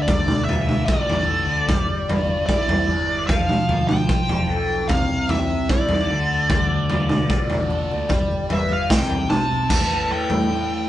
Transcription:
0.02 D5
0.07 D2 D3, kick, floor tom
0.26 D2, mid tom
0.44 F4 E5, high conga
0.49 floor tom
0.69 mid tom
0.85 A1 D5, kick
1.10 floor tom
1.25 A4, low conga
1.46 D2
1.66 G1 G3, kick, floor tom
1.87 high conga
2.08 B4, floor tom
2.27 high conga
2.46 B1 E4 D5, kick
2.68 floor tom, low conga
2.87 G1 D5, low conga
3.27 F1 F3 F5, kick, floor tom
3.49 mid tom
3.67 D2 F4, floor tom, high conga
3.87 G5, mid tom
4.07 C5, kick
4.29 F1, floor tom
4.48 B1 A4, low conga
4.88 C2 C3 F5, kick, floor tom
5.09 high conga
5.29 G4 E5, floor tom
5.50 high conga
5.69 E4 D5, kick
5.89 floor tom, low conga
6.10 D2 D3, low conga
6.50 D2 D3, kick, floor tom
6.71 D2
6.89 F4, floor tom, high conga
7.09 mid tom
7.28 A1 D5, kick
7.50 floor tom
7.69 A4, low conga
7.91 D2, high conga
8.08 G1 G3, kick, floor tom
8.31 high conga
8.49 B4 E5, floor tom
8.71 F5, high conga
8.89 C2 C3 G5, kick, snare
9.10 floor tom, high conga
9.29 B1 C5 A5, mid tom, low conga
9.52 low conga
9.68 A1 A2 E3 A3, kick, floor tom, crash
10.08 A2 E3 A3 G5, low conga
10.30 A2, floor tom, high conga
10.49 A2 E3 A3

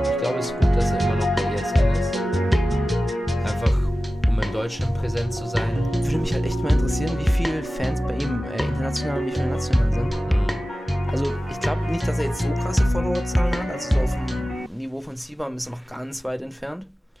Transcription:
Already playing: C#3 F3 B3 C#4 F4 G#4 C#5 F5 B5
0.04 B3, shaker
0.24 F4 D#5, closed hi-hat, shaker
0.43 B3, shaker
0.61 F#1 F#3 A#3 F4 G#4 F5 G#5 A#5, kick, closed hi-hat, shaker
0.80 A#3, shaker
1.00 F#1 F4, closed hi-hat, shaker
1.21 G#4, shaker
1.38 F4, cross-stick, closed hi-hat, shaker
1.57 A#3, shaker
1.76 F#1 F4 C#5, kick, closed hi-hat, shaker
1.94 A#3, shaker
2.13 F#3 A#3 F4 G#4 A#4, closed hi-hat, shaker
2.33 F#2 A#3, shaker
2.52 D#2 F4 G#4, kick, cross-stick, closed hi-hat, shaker
2.70 C#2 G#4, shaker
2.89 A#1 F4 A#4, closed hi-hat, shaker
3.08 A#3, shaker
3.27 F1 F4, closed hi-hat, shaker
3.47 A#3, shaker
3.66 F#1 F#3, kick, closed hi-hat
3.86 F4
4.04 A#4, closed hi-hat
4.23 F4, kick
4.43 C#4, cross-stick, closed hi-hat
4.61 A#4
4.80 F#1 F4, closed hi-hat
4.99 A#4
5.17 F#3, closed hi-hat
5.37 F4 F5
5.55 G#1 F4 A#4 C#5, cross-stick, closed hi-hat
5.76 C#4 F4 A#4
5.93 A#1 C#4 F4, closed hi-hat
6.14 A#3 F#4 A#4
6.31 A#1, closed hi-hat
6.51 A#4
6.70 B1 B3, kick, closed hi-hat
6.89 F#4
7.07 C#5, closed hi-hat
7.27 F#4, kick
7.45 D4, cross-stick, closed hi-hat
7.66 C#5
7.83 B1 F#4, closed hi-hat
8.05 C#5
8.20 B3, closed hi-hat
8.42 F#4
8.58 D2 C#5, cross-stick, closed hi-hat
8.82 F#4
8.96 D4, closed hi-hat
9.15 F#4 C#5
9.35 F1 D4 F#4 B4, closed hi-hat
9.55 C#5
9.73 F#1 F#3, kick, closed hi-hat
9.92 F4
10.11 A#4, closed hi-hat
10.31 F4, kick
10.49 C#4, cross-stick, closed hi-hat
10.69 A#4
10.88 F#1 F4, closed hi-hat
11.08 A#4
11.25 F#3, closed hi-hat
11.47 F4
11.63 G#1 A#4, cross-stick, closed hi-hat
11.83 F4
12.01 A#1 C#4, closed hi-hat
12.20 A#4
12.40 A#1 F4, closed hi-hat
12.58 A#4
12.77 B1 B3, kick, closed hi-hat
12.98 F#4
13.15 C#5, closed hi-hat
13.35 F#4, kick
13.53 D4, cross-stick, closed hi-hat
13.73 C#5
13.91 B1 F#4, kick, closed hi-hat
14.11 C#5
14.28 B3, closed hi-hat
14.50 F#4

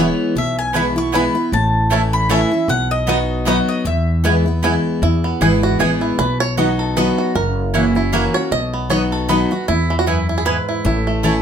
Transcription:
Already playing: E3 G#3
0.00 B3 E4 C#5
0.35 B1 B2 E5
0.59 G#5
0.73 E3 G#3 B3 E4 B4 G#5 B5
0.96 B3 E4 C#6
1.12 E3 G#3 B3 E4 B4 G#5 B5
1.35 B3 E4
1.52 A1 A2 A5
1.90 E3 A3 C#4 E4 C#5 A5
2.13 B5
2.29 E3 A3 C#4 E4 C#5 E5 A5
2.51 C#4 E4
2.68 B1 B2 F#5
2.91 D#5
3.07 F#3 B3 D#4 F#4 D#5 B5
3.45 F#3 B3 D#4 F#4 D#5 F#5 B5
3.69 D#5
3.85 E2 E5
4.24 E3 G#3 B3 E4 B4 G#5
4.46 B3 E4
4.63 E3 G#3 B3 E4 B4 G#5
5.02 E2 E4
5.24 B3
5.41 G#1 E3 G#3 B3 E4 G#4 B4 G#5
5.63 F#4
5.79 A1 E3 G#3 B3 E4 G#4 B4 G#5
6.01 E4
6.18 B1 B2 B4
6.40 C#5
6.57 F#3 B3 D#4 F#4 D#5 B5
6.79 A4
6.97 F#3 B3 D#4 F#4 B4 D#5 B5
7.18 F#4
7.35 F#1 F#2 A#4
7.74 E3 A#3 C#4 E4 F#4 C#5 F#5
7.95 C#4 E4 F#4
8.12 E3 A#3 C#4 E4 F#4 C#5 F#5
8.34 C#4 F#4 C#5
8.51 B1 B2 D#5
8.74 B3
8.90 F#3 B3 D#4 F#4 C#5 D#5 B5
9.12 A4
9.28 F#3 B3 D#4 F#4 B4 D#5 B5
9.51 D#4 F#4
9.68 E2 E4
9.90 E3
9.99 F#4
10.06 F#2 B3 E4 B4 G#5
10.29 E4
10.38 G#4
10.45 G#2 B3 E4 B4 G#5
10.69 E4
10.85 A1 A2 E4
11.07 A3
11.23 E3 A3 C#4 E4 C#5 A5

